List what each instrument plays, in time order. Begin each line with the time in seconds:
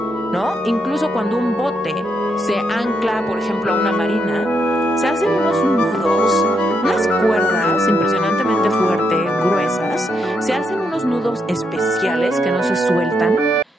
Already playing: bassoon C#2, french horn A3, clarinet E4, oboe E5, flute C#6
0.14 flute B5
0.41 bassoon D#2, french horn F#3, clarinet F#4, oboe D#5, flute D#6
0.68 flute C#6
0.95 flute B5
1.22 oboe C#5, flute A5
1.76 flute C#6
2.03 bassoon E2, french horn G#3, clarinet G#4, flute B5
2.30 flute C#6
2.57 flute D#6
2.84 bassoon D#2, french horn A3, clarinet F#4, oboe B4, flute C#6
3.10 flute A5
3.37 flute B5
3.64 bassoon E2, french horn G#3, clarinet E4, oboe B4, flute E6
3.91 flute C#6
4.18 flute B5
4.45 french horn B3, clarinet E4, oboe E5, flute G#5
5.25 bassoon G2, french horn E3, clarinet E4, oboe D5, flute B5
5.37 french horn G3, clarinet D4, oboe E5
5.50 french horn E3, clarinet E4, oboe D5, flute C#6
5.64 french horn G3, clarinet D4, oboe E5
5.77 french horn E3, clarinet E4, oboe D5, flute D6
5.90 french horn G3, clarinet D4, oboe E5
6.04 bassoon G2, french horn G3, clarinet E4, oboe C#5, flute C#6
6.18 french horn A3, clarinet C#4, oboe E5
6.31 french horn G3, clarinet E4, oboe C#5
6.44 french horn A3, clarinet C#4, oboe E5
6.57 french horn G3, clarinet E4, oboe C#5, flute B5
6.71 french horn A3, clarinet C#4, oboe E5
6.83 bassoon F#2, french horn F#3, clarinet F#4, oboe F#5, flute D6
6.96 french horn A3, clarinet A4, oboe D5
7.10 french horn F#3, clarinet F#4, oboe F#5, flute E6
7.23 french horn A3, clarinet A4, oboe D5
7.36 french horn F#3, clarinet F#4, oboe F#5, flute F#6
7.50 french horn A3, clarinet A4, oboe D5
7.63 bassoon G2, french horn E3, clarinet E4, oboe E5, flute E6
7.77 french horn G3, clarinet D4, oboe D5
7.90 french horn E3, clarinet E4, oboe E5
8.03 french horn G3, clarinet D4, oboe D5
8.17 french horn E3, clarinet E4, oboe E5, flute D6
8.30 french horn G3, clarinet D4, oboe D5
8.43 bassoon A2, french horn A3, clarinet E4, oboe E5, flute C#6
8.57 french horn G3, clarinet C#4, oboe C#5
8.70 french horn A3, clarinet E4, oboe E5, flute D6
8.84 french horn G3, clarinet C#4, oboe C#5
8.98 french horn A3, clarinet E4, oboe E5, flute E6
9.11 french horn G3, clarinet C#4, oboe C#5
9.25 bassoon B2, french horn D3, clarinet D4, oboe D5, flute D6
9.39 french horn F#3, clarinet B3, oboe B4
9.53 french horn D3, clarinet D4, oboe D5
9.67 french horn F#3, clarinet B3, oboe B4
9.80 french horn D3, clarinet D4, oboe D5, flute G5
9.94 french horn F#3, clarinet B3, oboe B4
10.08 bassoon A2, french horn A3, clarinet D4, oboe F#5, flute A5
10.23 french horn F#3, clarinet F#4, oboe D5
10.37 french horn A3, clarinet D4, oboe F#5
10.51 french horn F#3, clarinet F#4, oboe D5
10.65 french horn A3, clarinet D4, oboe F#5
10.78 french horn F#3, clarinet F#4, oboe D5
10.92 bassoon A2, french horn C#3, clarinet E4, oboe E5
11.07 french horn E3, clarinet C#4, oboe C#5
11.20 french horn C#3, clarinet E4, oboe E5
11.35 french horn E3, clarinet C#4, oboe C#5
11.49 french horn C#3, clarinet E4, oboe E5
11.62 french horn E3, clarinet C#4, oboe C#5
11.76 bassoon A2, french horn A3, clarinet A4, oboe F#5, flute A5
12.04 bassoon B2, french horn B3, clarinet B4, flute B5
12.31 bassoon C#3, french horn C#4, clarinet C#5, flute C#6
12.58 bassoon B2, french horn B3, clarinet B4, oboe A5, flute B5
13.11 bassoon A2, french horn A3, clarinet A4, flute A5
13.37 bassoon D3, french horn D4, clarinet D5, oboe F#5, flute D6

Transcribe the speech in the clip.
¿no? Incluso cuando un bote se ancla, por ejemplo, a una marina, se hacen unos nudos, unas cuerdas impresionantemente fuertes, gruesas, se hacen unos nudos especiales que no se sueltan,